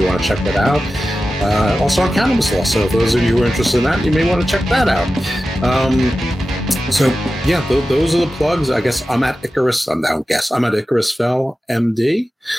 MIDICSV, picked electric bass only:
0, 0, Header, 1, 2, 480
1, 0, Start_track
1, 0, Key_signature, 3, "minor"
1, 0, Tempo, 377121
1, 1791, Time_signature, 4, 2, 24, 8
1, 14325, End_track
2, 0, Start_track
2, 0, Title_t, "Picked electric bass"
2, 0, Program_c, 0, 34
2, 4, Note_on_c, 0, 30, 98
2, 111, Note_off_c, 0, 30, 0
2, 122, Note_on_c, 0, 30, 87
2, 230, Note_off_c, 0, 30, 0
2, 246, Note_on_c, 0, 40, 89
2, 352, Note_off_c, 0, 40, 0
2, 358, Note_on_c, 0, 30, 74
2, 467, Note_off_c, 0, 30, 0
2, 482, Note_on_c, 0, 30, 81
2, 589, Note_off_c, 0, 30, 0
2, 603, Note_on_c, 0, 30, 96
2, 710, Note_off_c, 0, 30, 0
2, 722, Note_on_c, 0, 30, 82
2, 813, Note_off_c, 0, 30, 0
2, 820, Note_on_c, 0, 30, 83
2, 938, Note_off_c, 0, 30, 0
2, 957, Note_on_c, 0, 35, 97
2, 1066, Note_off_c, 0, 35, 0
2, 1080, Note_on_c, 0, 30, 77
2, 1188, Note_off_c, 0, 30, 0
2, 1202, Note_on_c, 0, 30, 96
2, 1308, Note_off_c, 0, 30, 0
2, 1316, Note_on_c, 0, 32, 96
2, 1648, Note_off_c, 0, 32, 0
2, 1666, Note_on_c, 0, 30, 93
2, 1780, Note_off_c, 0, 30, 0
2, 1795, Note_on_c, 0, 30, 81
2, 1904, Note_off_c, 0, 30, 0
2, 1913, Note_on_c, 0, 30, 93
2, 2023, Note_off_c, 0, 30, 0
2, 2035, Note_on_c, 0, 30, 80
2, 2144, Note_off_c, 0, 30, 0
2, 2155, Note_on_c, 0, 40, 98
2, 2264, Note_off_c, 0, 40, 0
2, 2273, Note_on_c, 0, 30, 80
2, 2380, Note_off_c, 0, 30, 0
2, 2387, Note_on_c, 0, 30, 79
2, 2500, Note_off_c, 0, 30, 0
2, 2508, Note_on_c, 0, 30, 97
2, 2620, Note_off_c, 0, 30, 0
2, 2628, Note_on_c, 0, 30, 87
2, 2733, Note_off_c, 0, 30, 0
2, 2741, Note_on_c, 0, 30, 74
2, 2856, Note_off_c, 0, 30, 0
2, 2864, Note_on_c, 0, 35, 90
2, 2977, Note_off_c, 0, 35, 0
2, 2983, Note_on_c, 0, 30, 87
2, 3092, Note_off_c, 0, 30, 0
2, 3100, Note_on_c, 0, 30, 93
2, 3215, Note_off_c, 0, 30, 0
2, 3225, Note_on_c, 0, 30, 84
2, 3332, Note_off_c, 0, 30, 0
2, 3340, Note_on_c, 0, 30, 88
2, 3452, Note_off_c, 0, 30, 0
2, 3459, Note_on_c, 0, 33, 98
2, 3571, Note_off_c, 0, 33, 0
2, 3578, Note_on_c, 0, 30, 82
2, 3686, Note_off_c, 0, 30, 0
2, 3693, Note_on_c, 0, 30, 83
2, 3811, Note_off_c, 0, 30, 0
2, 3818, Note_on_c, 0, 30, 104
2, 3925, Note_off_c, 0, 30, 0
2, 3933, Note_on_c, 0, 30, 83
2, 4051, Note_off_c, 0, 30, 0
2, 4061, Note_on_c, 0, 40, 102
2, 4166, Note_off_c, 0, 40, 0
2, 4174, Note_on_c, 0, 30, 75
2, 4291, Note_off_c, 0, 30, 0
2, 4300, Note_on_c, 0, 30, 80
2, 4411, Note_off_c, 0, 30, 0
2, 4419, Note_on_c, 0, 30, 97
2, 4534, Note_off_c, 0, 30, 0
2, 4543, Note_on_c, 0, 30, 86
2, 4642, Note_off_c, 0, 30, 0
2, 4650, Note_on_c, 0, 30, 77
2, 4769, Note_off_c, 0, 30, 0
2, 4778, Note_on_c, 0, 35, 90
2, 4885, Note_off_c, 0, 35, 0
2, 4893, Note_on_c, 0, 30, 85
2, 5005, Note_off_c, 0, 30, 0
2, 5012, Note_on_c, 0, 30, 100
2, 5130, Note_off_c, 0, 30, 0
2, 5137, Note_on_c, 0, 30, 86
2, 5250, Note_off_c, 0, 30, 0
2, 5257, Note_on_c, 0, 30, 92
2, 5372, Note_off_c, 0, 30, 0
2, 5386, Note_on_c, 0, 33, 98
2, 5497, Note_off_c, 0, 33, 0
2, 5508, Note_on_c, 0, 30, 78
2, 5618, Note_off_c, 0, 30, 0
2, 5626, Note_on_c, 0, 30, 90
2, 5737, Note_off_c, 0, 30, 0
2, 5750, Note_on_c, 0, 30, 106
2, 5857, Note_off_c, 0, 30, 0
2, 5864, Note_on_c, 0, 30, 79
2, 5976, Note_off_c, 0, 30, 0
2, 5984, Note_on_c, 0, 40, 95
2, 6096, Note_off_c, 0, 40, 0
2, 6110, Note_on_c, 0, 30, 84
2, 6219, Note_off_c, 0, 30, 0
2, 6225, Note_on_c, 0, 30, 80
2, 6336, Note_off_c, 0, 30, 0
2, 6347, Note_on_c, 0, 30, 100
2, 6455, Note_off_c, 0, 30, 0
2, 6462, Note_on_c, 0, 30, 89
2, 6575, Note_off_c, 0, 30, 0
2, 6587, Note_on_c, 0, 30, 80
2, 6698, Note_off_c, 0, 30, 0
2, 6709, Note_on_c, 0, 35, 95
2, 6818, Note_off_c, 0, 35, 0
2, 6832, Note_on_c, 0, 30, 86
2, 6940, Note_off_c, 0, 30, 0
2, 6950, Note_on_c, 0, 30, 97
2, 7059, Note_off_c, 0, 30, 0
2, 7069, Note_on_c, 0, 30, 83
2, 7178, Note_off_c, 0, 30, 0
2, 7196, Note_on_c, 0, 30, 91
2, 7302, Note_off_c, 0, 30, 0
2, 7310, Note_on_c, 0, 33, 102
2, 7419, Note_off_c, 0, 33, 0
2, 7427, Note_on_c, 0, 30, 88
2, 7537, Note_off_c, 0, 30, 0
2, 7550, Note_on_c, 0, 30, 88
2, 7659, Note_off_c, 0, 30, 0
2, 7671, Note_on_c, 0, 30, 103
2, 7779, Note_off_c, 0, 30, 0
2, 7792, Note_on_c, 0, 30, 83
2, 7900, Note_off_c, 0, 30, 0
2, 7917, Note_on_c, 0, 40, 98
2, 8014, Note_off_c, 0, 40, 0
2, 8021, Note_on_c, 0, 30, 82
2, 8134, Note_off_c, 0, 30, 0
2, 8146, Note_on_c, 0, 30, 81
2, 8257, Note_off_c, 0, 30, 0
2, 8265, Note_on_c, 0, 30, 104
2, 8363, Note_off_c, 0, 30, 0
2, 8371, Note_on_c, 0, 30, 76
2, 8489, Note_off_c, 0, 30, 0
2, 8508, Note_on_c, 0, 30, 80
2, 8618, Note_off_c, 0, 30, 0
2, 8628, Note_on_c, 0, 35, 98
2, 8738, Note_off_c, 0, 35, 0
2, 8752, Note_on_c, 0, 30, 78
2, 8860, Note_off_c, 0, 30, 0
2, 8875, Note_on_c, 0, 30, 92
2, 8982, Note_off_c, 0, 30, 0
2, 8992, Note_on_c, 0, 32, 90
2, 9324, Note_off_c, 0, 32, 0
2, 9354, Note_on_c, 0, 30, 88
2, 9462, Note_off_c, 0, 30, 0
2, 9469, Note_on_c, 0, 30, 91
2, 9645, Note_off_c, 0, 30, 0
2, 9708, Note_on_c, 0, 30, 93
2, 9885, Note_off_c, 0, 30, 0
2, 9951, Note_on_c, 0, 30, 88
2, 10127, Note_off_c, 0, 30, 0
2, 10182, Note_on_c, 0, 30, 87
2, 10362, Note_off_c, 0, 30, 0
2, 10427, Note_on_c, 0, 30, 90
2, 10605, Note_off_c, 0, 30, 0
2, 10676, Note_on_c, 0, 30, 83
2, 10851, Note_off_c, 0, 30, 0
2, 10917, Note_on_c, 0, 30, 80
2, 11091, Note_off_c, 0, 30, 0
2, 11154, Note_on_c, 0, 30, 85
2, 11330, Note_off_c, 0, 30, 0
2, 11399, Note_on_c, 0, 30, 92
2, 11573, Note_off_c, 0, 30, 0
2, 11625, Note_on_c, 0, 30, 80
2, 11804, Note_off_c, 0, 30, 0
2, 11871, Note_on_c, 0, 30, 76
2, 12049, Note_off_c, 0, 30, 0
2, 12111, Note_on_c, 0, 30, 87
2, 12289, Note_off_c, 0, 30, 0
2, 12593, Note_on_c, 0, 30, 83
2, 12771, Note_off_c, 0, 30, 0
2, 12839, Note_on_c, 0, 30, 81
2, 13015, Note_off_c, 0, 30, 0
2, 13058, Note_on_c, 0, 30, 77
2, 13242, Note_off_c, 0, 30, 0
2, 14325, End_track
0, 0, End_of_file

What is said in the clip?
want to check that out. Uh, also on cannabis law. So, for those of you who are interested in that, you may want to check that out. Um, so, yeah, th- those are the plugs. I guess I'm at Icarus. I'm not guess. I'm at Icarus Fell MD.